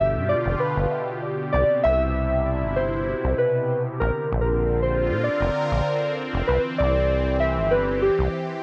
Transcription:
Already playing: acid bass G1, analog synth pad B2 D3 G4, synth keys E5
0.05 analog synth pad F4
0.15 acid bass G2
0.29 synth keys D5
0.46 acid bass F1
0.60 synth keys B4
0.77 acid bass G1
1.53 acid bass C2, analog synth pad C3, synth keys D5
1.83 acid bass C2, synth keys E5
2.23 analog synth pad E4
2.62 acid bass G1
2.76 synth keys C5
3.24 acid bass C2
3.38 synth keys B4
4.00 acid bass A#1, analog synth pad D3, synth keys A#4
4.32 acid bass A#1, analog synth pad C4
4.41 synth keys A#4
4.78 analog synth pad F4, synth keys C5
5.10 acid bass A#2, analog synth pad A#4
5.24 synth keys D5
5.41 acid bass F1
5.72 acid bass A#1
6.33 acid bass F1
6.47 acid bass C2, analog synth pad E3, synth keys B4
6.78 acid bass C2, synth keys D5
7.40 synth keys E5
7.52 analog synth pad G4
7.57 acid bass G1
7.71 synth keys B4
8.02 synth keys G4
8.19 acid bass C2

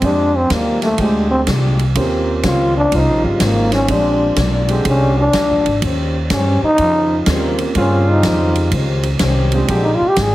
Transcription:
0.02 upright bass F2, steel-string acoustic guitar A#2 G#3 D4, grand piano G#3 C4 D4 F4 G4, trombone D4, kick, ride
0.06 steel-string acoustic guitar G4
0.37 trombone C4
0.50 upright bass D#2, steel-string acoustic guitar A#2 G#3 D4 G4, trombone A#3, kick, snare, hi-hat pedal, ride
0.82 trombone A3, snare, ride
0.98 upright bass D2, steel-string acoustic guitar A#2 G#3 D4, trombone section D3 G#3 C4 G4, trombone G#3, kick, ride
1.02 steel-string acoustic guitar G4
1.31 trombone C4
1.47 upright bass C2, steel-string acoustic guitar A#2 G#3 D4 G4, kick, snare, hi-hat pedal, ride
1.79 ride
1.95 upright bass D#2, steel-string acoustic guitar D#3 C#4 G4 C5, grand piano A#3 C4 C#4 F4 G4, kick, ride
2.43 upright bass C#2, steel-string acoustic guitar D#3 C#4 G4 C5, trombone F4, kick, snare, hi-hat pedal, ride
2.77 trombone D4
2.92 upright bass C2, trombone section C#3 G3 F4, steel-string acoustic guitar D#3 C#4 G4 C5, kick, ride
2.96 trombone D#4
3.08 upright bass A#1
3.24 upright bass G1, trombone G3
3.40 upright bass G#1, steel-string acoustic guitar D#3 C#4 G4 C5, kick, snare, hi-hat pedal, ride
3.45 trombone A#3
3.72 trombone C#4, snare, ride
3.88 upright bass A#1, steel-string acoustic guitar A#2 G#3 D4, grand piano G#3 C4 D4 F4 G4, trombone D4, kick, ride
3.93 steel-string acoustic guitar G4
4.36 upright bass B1, steel-string acoustic guitar A#2 G#3 D4 G4, kick, snare, hi-hat pedal, ride
4.69 trombone section D3 G#3 C4 G4, ride
4.85 upright bass C2, steel-string acoustic guitar A#2 G#3 D4, trombone C#4, kick, ride
4.89 steel-string acoustic guitar G4
5.20 trombone D4
5.33 upright bass D2, steel-string acoustic guitar A#2 G#3 D4 G4, kick, snare, hi-hat pedal, ride
5.50 upright bass A#1
5.66 upright bass G#1, ride
5.82 upright bass D#2, steel-string acoustic guitar D#3 C#4 G4 C5, kick, ride
6.30 upright bass G2, steel-string acoustic guitar D#3 C#4 G4 C5, trombone C#4, kick, snare, hi-hat pedal, ride
6.62 trombone D#4, muted upright bass stroke
6.78 upright bass F2, trombone section C#3 G3 C4 F4, steel-string acoustic guitar D#3 C#4 G4, kick, ride
6.82 steel-string acoustic guitar C5
7.26 upright bass D#2, steel-string acoustic guitar D#3 C#4 G4 C5, grand piano A#3 C4 C#4 F4 G4, kick, snare, hi-hat pedal, ride
7.58 ride
7.75 upright bass G2, trombone section C#3 G3 C4 F4, steel-string acoustic guitar D#3 C#4 G4 C5, kick, ride
7.79 trombone C#4
8.10 trombone D#4
8.23 upright bass F2, steel-string acoustic guitar D#3 C#4 G4 C5, kick, snare, hi-hat pedal, ride
8.55 ride
8.71 upright bass C#2, steel-string acoustic guitar D#3 C#4 G4 C5, kick, ride
9.03 ride
9.19 upright bass C2, steel-string acoustic guitar D#3 C#4, kick, snare, hi-hat pedal, ride
9.23 steel-string acoustic guitar G4 C5
9.52 grand piano G#3 C4 D4 F4 G4, ride
9.68 upright bass A#1, steel-string acoustic guitar A#2 G#3 D4 G4, trombone section D3 G#3 C4 G4, kick, ride
9.84 trombone D#4
9.95 trombone F4
10.01 muted upright bass stroke
10.08 trombone G4
10.16 upright bass G#1, steel-string acoustic guitar A#2 G#3 D4 G4, kick, snare, hi-hat pedal, ride
10.22 trombone G#4

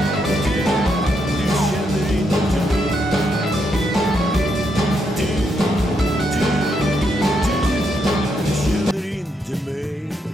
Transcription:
Already playing: overdriven electric guitar D3 F#3 A3 D4, lead electric guitar F#5
0.05 closed hi-hat
0.14 lead electric guitar E5
0.24 fingered electric bass D2, clean electric guitar D3, lead electric guitar D5, closed hi-hat
0.45 fingered electric bass G#2, clean electric guitar G#3, lead electric guitar B4, kick, closed hi-hat
0.65 fingered electric bass D2, clean electric guitar D3, lead electric guitar A4, snare, closed hi-hat
0.86 fingered electric bass F2, clean electric guitar F3, lead electric guitar C#5, kick, closed hi-hat
1.05 fingered electric bass D2, overdriven electric guitar D3 F#3 A3 D4, lead electric guitar D5, kick, closed hi-hat
1.27 fingered electric bass D2, clean electric guitar D3, closed hi-hat
1.47 fingered electric bass D2, clean electric guitar D3, snare, closed hi-hat
1.68 closed hi-hat
1.88 fingered electric bass D2, clean electric guitar D3, closed hi-hat
2.09 fingered electric bass G#2, clean electric guitar G#3, kick, closed hi-hat
2.29 fingered electric bass D2, clean electric guitar D3, snare, closed hi-hat
2.50 fingered electric bass F2, clean electric guitar F3, kick, snare, closed hi-hat
2.70 fingered electric bass D2, overdriven electric guitar D3 F#3 A3 D4, lead electric guitar E5, kick, closed hi-hat
2.91 fingered electric bass D2, clean electric guitar D3, lead electric guitar F#5, closed hi-hat
3.11 fingered electric bass D2, clean electric guitar D3, lead electric guitar F#5, snare, closed hi-hat
3.32 closed hi-hat
3.43 lead electric guitar E5
3.52 fingered electric bass D2, clean electric guitar D3, lead electric guitar D5, closed hi-hat
3.73 fingered electric bass G#2, clean electric guitar G#3, lead electric guitar B4, kick, closed hi-hat
3.93 fingered electric bass D2, clean electric guitar D3, lead electric guitar A4, snare, closed hi-hat
4.14 fingered electric bass F2, clean electric guitar F3, lead electric guitar C#5, kick, snare, closed hi-hat
4.34 fingered electric bass D2, overdriven electric guitar D3 F#3 A3 D4, clean electric guitar D3, lead electric guitar D5, kick, closed hi-hat
4.55 fingered electric bass D2, clean electric guitar D3, closed hi-hat
4.75 fingered electric bass D2, clean electric guitar D3, snare, closed hi-hat
4.97 closed hi-hat
5.16 fingered electric bass D2, clean electric guitar D3, closed hi-hat
5.36 fingered electric bass G#2, clean electric guitar G#3, kick, closed hi-hat
5.57 fingered electric bass F2, clean electric guitar F3, snare, closed hi-hat
5.78 kick, closed hi-hat
5.98 fingered electric bass D2, overdriven electric guitar D3 F#3 A3 D4, clean electric guitar D3, lead electric guitar E5, kick, closed hi-hat
6.19 fingered electric bass D2, clean electric guitar D3, lead electric guitar F#5, closed hi-hat
6.40 fingered electric bass D2, clean electric guitar D3, lead electric guitar F#5, snare, closed hi-hat
6.61 closed hi-hat
6.72 lead electric guitar E5
6.81 fingered electric bass D2, clean electric guitar D3, lead electric guitar D5, closed hi-hat
7.01 fingered electric bass G#2, clean electric guitar G#3, lead electric guitar B4, kick, closed hi-hat
7.22 fingered electric bass D2, clean electric guitar D3, lead electric guitar A4, snare, closed hi-hat
7.42 fingered electric bass F2, clean electric guitar F3, lead electric guitar C#5, kick, closed hi-hat
7.62 fingered electric bass D2, overdriven electric guitar D3 F#3 A3 D4, clean electric guitar D3, kick, closed hi-hat
7.66 lead electric guitar D5
7.84 fingered electric bass D2, clean electric guitar D3, closed hi-hat
8.03 fingered electric bass D2, clean electric guitar D3, snare, closed hi-hat
8.25 closed hi-hat
8.44 fingered electric bass D2, clean electric guitar D3, closed hi-hat
8.65 fingered electric bass G#2, clean electric guitar G#3, kick, closed hi-hat
8.85 fingered electric bass D2, clean electric guitar D3, snare, closed hi-hat

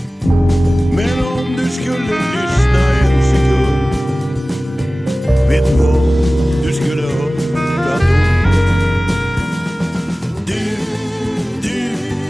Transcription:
0.24 tine electric piano F3 C4 D#4
0.28 fingered electric bass F1, tine electric piano G#4 G5
1.20 muted fingered electric bass stroke
2.11 tenor saxophone D#4
2.35 tenor saxophone F4
2.56 fingered electric bass B1, tenor saxophone G#4
2.97 fingered electric bass C2, tine electric piano C3 C4
3.02 tine electric piano D4 F4, tenor saxophone G4
3.06 tine electric piano A#4
3.93 muted fingered electric bass stroke
5.06 tine electric piano C5
5.28 fingered electric bass C2, tine electric piano A#4 D5
5.51 tine electric piano G4 A#4
5.70 tine electric piano C#3 B3
5.75 fingered electric bass C#2, tine electric piano D#4 F4 A#4
6.66 muted fingered electric bass stroke
7.55 tenor saxophone D#4
7.78 tenor saxophone F4
8.00 fingered electric bass F1, tenor saxophone G#4
8.42 fingered electric bass F#1, tine electric piano F#3 C#4, tenor saxophone A#4
8.47 tine electric piano D#4 G#4
8.51 tine electric piano A4
8.57 tine electric piano A#4
9.37 muted fingered electric bass stroke
10.74 fingered electric bass F1

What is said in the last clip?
Men om du skulle lyssna en sekund Vet du vad du skulle höra då? Du, du,